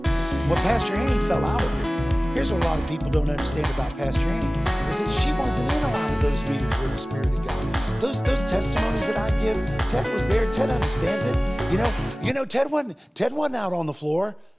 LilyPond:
<<
  \new Staff \with { instrumentName = "Electric grand piano" } { \time 4/4 \key cis \minor \tempo 4 = 117 <e e'>4 <fis fis'>8 <gis gis'>8 <gis gis'>4. <e e'>8~ | <e e'>4 r2. | <e e'>4 <fis fis'>8 <gis gis'>8 <fis fis'>4. <a a'>8~ | <a a'>4 r2. |
<cis' cis''>4 <dis' dis''>8 <cis' cis''>4. r8 <b b'>8 | <a a'>4. <cis' cis''>2 r8 | }
  \new Staff \with { instrumentName = "Analog synth pad" } { \time 4/4 \key cis \minor << { <b cis' e'>1~ | <b cis' e'>1 | <fis' cis''>1~ | <fis' cis''>1 |
cis'1~ | cis'1 | } \\ { r1 | r1 | a1~ | a1~ |
a1~ | a1 | } >> }
  \new Staff \with { instrumentName = "Synth arpeggio sound" } { \clef bass \time 4/4 \key cis \minor cis16 e16 cis'16 cis16 r16 cis16 r16 cis16 cis16 e16 cis'16 cis16 r16 cis16 r16 cis16 | cis16 e16 cis'16 cis16 r16 cis16 r16 cis16 cis16 e16 cis'16 cis16 r16 cis16 r16 cis16 | cis16 e16 cis'16 cis16 r16 cis16 r16 cis16 cis16 e16 cis'16 cis16 r16 cis16 r16 cis16 | cis16 e16 cis'16 cis16 r16 cis16 r16 cis16 cis16 e16 r16 cis16 cis'16 fis16 r16 e'16 |
cis16 fis16 fis'16 cis16 r16 cis16 r16 cis16 cis16 fis16 fis'16 cis16 r16 cis16 r16 cis16 | cis16 fis16 fis'16 cis16 r16 cis16 r16 cis16 cis16 fis16 fis'16 cis16 r16 cis16 r16 cis16 | }
  \new Staff \with { instrumentName = "Analog synth bass" } { \clef bass \time 4/4 \key cis \minor r8 cis,16 cis,16 r16 cis,16 r16 cis,16 r8 cis,16 cis,16 r16 gis,,16 r16 b,,16 | r8 gis,,16 cis,16 r16 cis,16 r16 gis,,16 r8 b,,16 cis,16 r16 gis,,16 r16 gis,,16 | r8 a,,16 a,,16 r16 a,,16 r16 a,,16 r8 a,,16 a,,16 r16 a,16 r16 fis,,16 | r8 a,16 a,,16 r16 a,,16 r16 a,16 r8 fis,,16 a,,16 r16 a,16 r16 a,16 |
r8 a,,16 a,,16 r16 a,,16 r16 a,,16 r8 a,,16 a,,16 r16 a,16 r16 a,,16 | r8 a,16 a,,16 r16 a,,16 r16 a,16 r8 a,,16 a,,16 r16 a,16 r16 a,16 | }
  \new DrumStaff \with { instrumentName = "Drums" } \drummode { \time 4/4 <cymc hh bd>16 hh16 hh16 hh16 <hc hh bd>16 hh16 hh16 hh16 <hh bd>16 hh16 hh16 hh16 <hc hh bd>16 hh16 hh16 hh16 | <hh bd>16 hh16 hh16 hh16 <hc hh bd>16 hh16 hh16 hh16 <hh bd>16 hh16 <hc hh>16 hh16 <hc hh bd>16 hh16 hh16 hh16 | <hh bd>16 hh16 hh16 hh16 <hc hh bd>16 hh16 hh16 hh16 <hh bd>16 hh16 hh16 hh16 <hc hh bd>16 hh16 hh16 hh16 | <hh bd>16 hh16 hh16 hh16 <hc hh bd>16 hh16 hh16 hh16 <hh bd>16 hh16 <hc hh>16 hh16 <hc hh bd>16 hh16 hh16 hh16 |
<hh bd>16 hh16 hh16 hh16 <hc hh bd>16 hh16 hh16 hh16 <hh bd>16 hh16 hh16 hh16 <hc hh bd>16 hh16 hh16 hh16 | <hh bd>16 hh16 hh16 hh16 <hc hh bd>16 hh16 hh16 hh16 <hh bd>16 hh16 <hc hh>16 hh16 <hc hh bd>16 hh16 hh16 hh16 | }
>>